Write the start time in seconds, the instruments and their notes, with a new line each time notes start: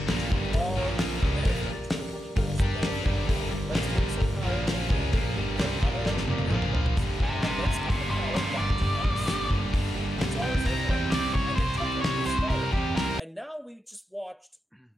0.07 picked electric bass A#1, distorted electric guitar A#2 F3 A#3, reed electric piano G4 A#4 D5, snare, open hi-hat, cowbell
0.30 picked electric bass G1, distorted electric guitar G2 D3 G3, reed electric piano G4 A#4 D5, kick
0.53 picked electric bass G1, distorted electric guitar G2 D3, reed electric piano G4 A#4 D5, kick, open hi-hat, cowbell
0.76 picked electric bass A#1, distorted electric guitar A#2 F3 A#3, reed electric piano F4 A#4 F5
0.99 snare, open hi-hat, cowbell
1.22 picked electric bass C#2, distorted electric guitar C#3 G#3 C#4, reed electric piano G4 A#4 D5, kick
1.44 picked electric bass A#1, distorted electric guitar A#2 F3 A#3, kick, open hi-hat, cowbell
1.70 reed electric piano G4 A#4 D5
1.90 reed electric piano G4 A#4 D5, snare, open hi-hat, cowbell
2.13 reed electric piano G4 A#4 D5
2.36 picked electric bass G1, distorted electric guitar G2 D3, reed electric piano G4 A#4 F5, kick, open hi-hat, cowbell
2.60 picked electric bass G2, distorted electric guitar G3 D4 G4, reed electric piano G4 A#4 D5, kick
2.82 reed electric piano G4 A#4 D5 G5, snare, open hi-hat, cowbell
3.06 picked electric bass G1, distorted electric guitar G2 D3 G3, reed electric piano G4 A#4 D5 A#5, kick
3.28 picked electric bass G1, distorted electric guitar G2 D3 G3, reed electric piano G4 A#4 E5, kick, open hi-hat, cowbell
3.51 picked electric bass G1, distorted electric guitar G2 D3, reed electric piano G4 A#4 D5
3.74 picked electric bass A#1, distorted electric guitar A#2 F3 A#3, reed electric piano G4 A#4 D5, snare, open hi-hat, cowbell
3.95 picked electric bass G1, distorted electric guitar G2 D3 G3, reed electric piano G4 A#4 D5, kick
4.18 picked electric bass G1, distorted electric guitar G2 D3, reed electric piano G4 A#4 D5, kick, cowbell
4.22 open hi-hat
4.43 picked electric bass A#1, distorted electric guitar A#2 F3 A#3, reed electric piano F4 A#4 F5
4.67 snare, open hi-hat, cowbell
4.89 picked electric bass C#2, distorted electric guitar C#3 G#3 C#4, reed electric piano G4 A#4 D5, kick
5.12 picked electric bass A#1, distorted electric guitar A#2 F3 A#3, kick, open hi-hat, cowbell
5.36 picked electric bass G1, distorted electric guitar G2 D3 G3, reed electric piano G4 A#4 D5
5.58 picked electric bass C2, distorted electric guitar C3 G3 C4, reed electric piano G4 A#4 D5, snare, open hi-hat, cowbell
5.81 picked electric bass A#1, distorted electric guitar A#2 F3 A#3, reed electric piano G4 A#4 E5, kick
6.04 picked electric bass G1, distorted electric guitar G2 D3 G3, reed electric piano G4 A#4 D5, snare, cowbell
6.17 snare
6.28 picked electric bass F1, distorted electric guitar F2 C3 F3, reed electric piano G4 A#4 D5, high tom
6.38 high tom
6.50 picked electric bass A#1, distorted electric guitar A#2 F3 A#3, reed electric piano F4 A#4 F5, mid tom, cowbell
6.62 mid tom
6.74 reed electric piano F4 A#4 F5, floor tom
6.86 floor tom
6.97 picked electric bass G1, steel-string acoustic guitar G2 D3 G3 A#3 D4 G4, distorted electric guitar G2 D3 G3, kick, open hi-hat
7.18 picked electric bass A#1, distorted electric guitar G2 D3 G3, steel-string acoustic guitar G3 A#3 D4 G4, kick
7.23 lead electric guitar G4 C5
7.42 picked electric bass G1, distorted electric guitar G2 D3 G3, steel-string acoustic guitar G2 D3 G3 A#3 D4 G4, lead electric guitar G4 C5, snare, open hi-hat
7.65 picked electric bass G1, distorted electric guitar G2 D3 G3, steel-string acoustic guitar G3 A#3 D4 G4, lead electric guitar G4 C5, kick
7.87 picked electric bass G1, distorted electric guitar G2 D3 G3, steel-string acoustic guitar G3 A#3 D4, lead electric guitar A#4 D5, kick, open hi-hat
7.91 steel-string acoustic guitar G4
8.10 picked electric bass G1, distorted electric guitar G2 D3 G3, steel-string acoustic guitar A#3 D4 G4, lead electric guitar A#4 D5
8.15 steel-string acoustic guitar G3
8.33 steel-string acoustic guitar G2 D3 G3 A#3 D4 G4, distorted electric guitar G2 D3 G3, picked electric bass G2, lead electric guitar A#4 D5, snare, open hi-hat
8.57 picked electric bass G1, distorted electric guitar G2 D3 G3, steel-string acoustic guitar G3 A#3 D4 G4, lead electric guitar D5
8.70 kick
8.79 picked electric bass G1, steel-string acoustic guitar G2 D3 G3 A#3 D4 G4, distorted electric guitar G2 D3 G3, kick, open hi-hat
9.02 picked electric bass A#1, distorted electric guitar G2 D3 G3, steel-string acoustic guitar G3 A#3 D4 G4, kick
9.25 picked electric bass G1, distorted electric guitar G2 D3 G3, steel-string acoustic guitar G2 D3 G3 A#3 G4, snare, open hi-hat
9.29 steel-string acoustic guitar D4
9.49 picked electric bass G1, distorted electric guitar G2 D3 G3, steel-string acoustic guitar G3 A#3 D4 G4, kick
9.72 picked electric bass G1, distorted electric guitar G2 D3 G3, steel-string acoustic guitar G3 A#3 D4 G4, kick, open hi-hat
9.95 picked electric bass G1, distorted electric guitar G2 D3 G3, steel-string acoustic guitar G3 A#3 D4 G4
10.18 picked electric bass B1, steel-string acoustic guitar G2 D3 G3 A#3 D4 G4, distorted electric guitar G2 D3 G3, snare, open hi-hat
10.41 picked electric bass C2, distorted electric guitar C3 G3 C4, steel-string acoustic guitar C4 E4 G4, lead electric guitar G5
10.55 kick
10.64 picked electric bass C2, steel-string acoustic guitar C3 G3 C4 E4 G4, distorted electric guitar C3 G3 C4, lead electric guitar A#5, kick, open hi-hat
10.88 picked electric bass E2, distorted electric guitar C3 G3 C4, steel-string acoustic guitar C4 E4 G4, lead electric guitar G5, kick
11.11 picked electric bass C2, steel-string acoustic guitar C3 G3 C4 E4 G4, distorted electric guitar C3 G3 C4, lead electric guitar D5, snare, open hi-hat
11.33 picked electric bass C2, distorted electric guitar C3 G3 C4, steel-string acoustic guitar C4 E4 G4, lead electric guitar C#5, kick
11.56 picked electric bass C2, distorted electric guitar C3, steel-string acoustic guitar G3 C4 E4 G4, lead electric guitar C5, kick, open hi-hat
11.60 distorted electric guitar G3 C4
11.78 picked electric bass C2, steel-string acoustic guitar G4, lead electric guitar D5
11.82 distorted electric guitar C3 G3 C4, steel-string acoustic guitar C4 E4
12.01 picked electric bass C3, steel-string acoustic guitar C3 G3 C4 E4, distorted electric guitar C3, lead electric guitar C#5, snare, open hi-hat
12.06 distorted electric guitar G3 C4, steel-string acoustic guitar G4
12.25 picked electric bass C2, overdriven electric guitar C3 G3, steel-string acoustic guitar C4 E4 G4, lead electric guitar C5
12.30 distorted electric guitar C3 G3 C4
12.39 kick
12.48 picked electric bass C2, steel-string acoustic guitar C3 G3 C4 E4 G4, lead electric guitar A#4, kick, open hi-hat
12.52 distorted electric guitar C3 G3 C4
12.73 picked electric bass E2, distorted electric guitar C3 G3 C4, steel-string acoustic guitar E4 G4, lead electric guitar G4, kick
12.77 steel-string acoustic guitar C4
12.95 picked electric bass C2, distorted electric guitar C3 G3 C4, steel-string acoustic guitar C3 G3 C4 E4 G4, lead electric guitar A#4, snare, open hi-hat